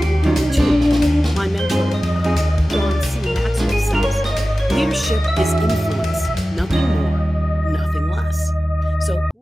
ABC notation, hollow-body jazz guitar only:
X:1
M:4/4
L:1/8
Q:"Swing" 1/4=180
K:Fm
V:1 name="Hollow-body jazz guitar"
z [E,G,DF] z [A,C=D] z4 | z2 [F,CEA]3 [F,CEA] z2 | [A,=DF] z4 [A,DF] z [G,DFB] | z4 [G,=DFB] z3 |
[=E,=D^F^G]4- [E,DFG] z3 | [E,G,DF]8- | [E,G,DF]8 |]